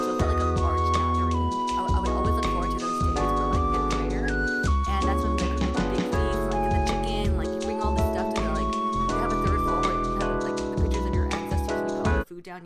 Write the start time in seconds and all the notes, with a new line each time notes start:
Already playing: B3 D#4 F#4 A4 C5 D#6
0.02 maracas
0.19 E2 B3 E4 F#4 G#4 D#5, kick, closed hi-hat, maracas
0.40 maracas
0.56 C#6, kick, closed hi-hat, maracas
0.78 maracas
0.94 finger snap, cross-stick, closed hi-hat, maracas
1.14 maracas
1.31 B5, closed hi-hat
1.52 maracas
1.68 B1, closed hi-hat, maracas
1.88 B1, kick, maracas
2.05 B3 E4 F#4 G#4 D#5 C#6, closed hi-hat, maracas
2.25 kick, maracas
2.43 G#1, finger snap, cross-stick, closed hi-hat, maracas
2.62 maracas
2.78 D#6, open hi-hat, maracas
3.00 A1, kick, maracas
3.15 G#1 B3 D4 F#4 G#4 D5 C#6, closed hi-hat, maracas
3.37 maracas
3.53 D6, kick, closed hi-hat, maracas
3.73 B3 D4 F#4 G#4 A4, maracas
3.82 B4
3.91 finger snap, cross-stick, closed hi-hat, maracas
4.10 maracas
4.23 G#6
4.28 F#6, closed hi-hat
4.47 maracas
4.63 C#2, kick, closed hi-hat, maracas
4.67 C#6
4.84 C#2, maracas
5.00 D2 B3 D4 F4 G#4 C#5, closed hi-hat, maracas
5.21 C#2, maracas
5.38 C#2, finger snap, snare, closed hi-hat, maracas
5.57 maracas
5.61 snare
5.74 B3 D4 F4 G#4 B4, closed hi-hat, maracas
5.78 G1, snare
5.95 snare, maracas
6.12 F#1 A3 E4 F#4 G#4 C#5, kick, closed hi-hat, maracas
6.32 maracas
6.52 G#5, closed hi-hat
6.71 kick, maracas
6.87 finger snap, cross-stick, closed hi-hat, maracas
7.07 maracas
7.25 kick, closed hi-hat
7.43 A3 E4 F#4 G#4 C#5, maracas
7.60 C#2 A5, closed hi-hat, maracas
7.81 C#2, maracas
7.97 G#3 A3 E4 F#4 E5, kick, closed hi-hat, maracas
8.18 maracas
8.36 A1 C#6, finger snap, cross-stick, closed hi-hat, maracas
8.55 maracas
8.73 closed hi-hat
8.93 F1, maracas
9.08 E1 G#3 D4 E4 F#4 B4 D6, closed hi-hat, maracas
9.30 maracas
9.45 kick, closed hi-hat
9.65 G#3 D4 E4 F#4 B4, maracas
9.83 finger snap, cross-stick, closed hi-hat, maracas
10.04 maracas
10.20 G#3 D4 E4 F#4 B4, closed hi-hat
10.41 maracas
10.57 B1, closed hi-hat, maracas
10.77 B1, kick, maracas
10.94 B5, closed hi-hat, maracas
11.13 kick, maracas
11.31 G#5, finger snap, cross-stick, closed hi-hat, maracas
11.51 G#5, kick, maracas
11.68 G#3 D4 E4 F#4 B4 E5, closed hi-hat
11.89 maracas
12.05 A1 A3 B3 E4 G#4 B4, kick, closed hi-hat, maracas
12.12 C#4